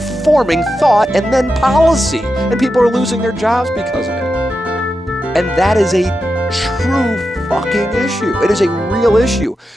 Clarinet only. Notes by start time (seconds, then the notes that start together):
Already playing: D5
0.52 F5
0.66 G5
0.78 D5
1.23 E5
1.49 D#5
1.93 E5
2.23 C5
2.50 B4
2.63 A4
3.64 C5
3.77 D5
4.21 C5
4.50 A4
4.78 A4
5.08 A4
5.23 G4
5.35 B4
5.80 C5
5.92 D5
6.22 C5
6.49 A4
6.79 B4
7.36 A4
7.52 G4
7.65 B4
7.79 C5
7.84 C5 D5
7.93 B4
8.21 A4
8.78 C5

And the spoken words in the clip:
forming thought and then policy. And people are losing their jobs because of it. And that is a true fucking issue. It is a real issue.